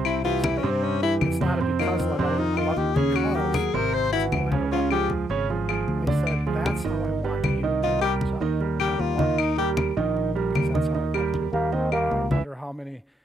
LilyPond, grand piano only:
\new Staff \with { instrumentName = "Grand piano" } { \time 4/4 \key ees \mixolydian \tempo 4 = 154 <c c' c''>8 <e e' g'>4 <c c' c''>4 <e e' g'>4 <c c' c''>8 | <c c' c''>8 <ees ees' f'>4 <c c' c''>8 <ees ees' f'>8 <ees ees' f'>4 <des des' des''>8~ | <des des' des''>8 <ges ges' bes'>4 <c c' c''>4 <e e' ges'>4 <des des' des''>8 | <des des' des''>8 <f f' aes'>4 <des des' des''>8 <f f' aes'>8 <f f' aes'>4 <d d' d''>8~ |
<d d' d''>8 <f f' aes'>4 <ees ees' ees''>4 <g g' b'>4 <dis dis' dis''>8 | <ees ees' ees''>8 <g g' bes'>4 <ees ees' ees''>8 <g g' bes'>8 <g g' bes'>4 <ees ees' ees''>8~ | <ees ees' ees''>8 <g g' bes'>4 <ees ees' ees''>4 <g g' bes'>4 <ees ees' ees''>8 | \key ees \major <ees ees' ees''>8 <g g' bes'>4 <g g' bes'>8 <ees ees' ees''>8 <g g' bes'>4 <fes fes' fes''>8 | }